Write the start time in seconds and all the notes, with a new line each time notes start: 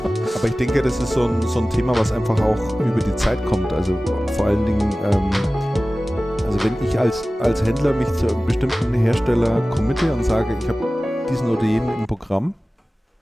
Already playing: F#3 A3 E4 A4 E5 F#5 C#6
0.05 A2 F#4
0.16 closed hi-hat
0.26 A4
0.47 F#4, closed hi-hat
0.66 A1 A3 B3 A4 B4 A5 C#6, closed hi-hat
0.71 C#4
0.89 B4, closed hi-hat
1.00 closed hi-hat
1.11 A4
1.32 E2
1.42 F#4, closed hi-hat
1.53 closed hi-hat
1.74 A1 F#4, kick, closed hi-hat
1.95 A2 A4, clap
2.06 A2, kick, closed hi-hat
2.16 F#4
2.35 B1 F#3 B3 A4 D5 F#5 D6, kick, closed hi-hat
2.40 D4
2.58 B4
2.69 closed hi-hat
2.80 B2 A4
3.01 B1, kick, closed hi-hat
3.11 F#4
3.22 clap, closed hi-hat
3.43 F#4
3.54 closed hi-hat
3.64 G#4
3.85 F#4, closed hi-hat
4.04 C#2 E3 B3 B4 E5 G#5 C#6, closed hi-hat
4.08 C#4
4.27 C#5, closed hi-hat
4.38 closed hi-hat
4.48 B4
4.70 C#2
4.80 G#4, closed hi-hat
4.91 closed hi-hat
5.12 C#2 G#4, kick, closed hi-hat
5.33 C#3 B4, clap
5.44 C#3, kick, closed hi-hat
5.54 G#4
5.73 F#1 F#3 A3 A4 F#5, kick, closed hi-hat
5.78 E4
5.96 B4
6.07 F#2, closed hi-hat
6.17 F#1 A4
6.39 E1, kick, closed hi-hat
6.49 F#4
6.60 clap, closed hi-hat
6.81 A2 F#4
6.92 closed hi-hat
7.02 A4
7.23 F#4, closed hi-hat
7.42 A1 A3 B3 A4 B4 A5, closed hi-hat
7.47 C#4
7.65 B4, closed hi-hat
7.77 closed hi-hat
7.87 A4
8.08 E2
8.18 F#4, closed hi-hat
8.29 closed hi-hat
8.50 A1 F#4, kick, closed hi-hat
8.71 A2 A4, clap
8.82 A2, kick, closed hi-hat
8.93 F#4
9.11 B1 F#3 B3 A4 D5 F#5 D6, kick, closed hi-hat
9.16 D4
9.35 B4
9.45 closed hi-hat
9.56 B2 A4
9.77 B1, kick, closed hi-hat
9.87 F#4
9.98 clap, closed hi-hat
10.19 F#4
10.29 closed hi-hat
10.40 G#4
10.61 F#4, closed hi-hat
10.80 E3 B3 B4 E5 G#5 C#6
10.85 C#4
11.03 C#5
11.24 B4
11.56 G#4
11.88 G#4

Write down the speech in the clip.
Aber ich denke, das ist so ein, so ein Thema, was einfach auch über die Zeit kommt. Also vor allen Dingen, ähm, also wenn ich als, als Händler mich zu einem bestimmten Hersteller committe und sage, ich habe diesen oder jenen im Programm